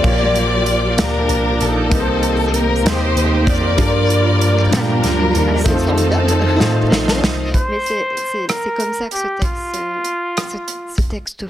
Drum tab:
CC |x-----------|------------|------------|------------|
HH |--x-x-x-x-x-|x-x-x-x-x-x-|x-x-x-x-x-x-|x-x-x-------|
SD |------o-----|------o-----|------o-o---|------o-ooo-|
BD |o-----------|o---------o-|o-----------|o-----------|

CC |------------|------------|
HH |x-x-x-x-x-x-|x-x-x-x-x-x-|
SD |------r-----|------r-----|
BD |o-----------|o---------o-|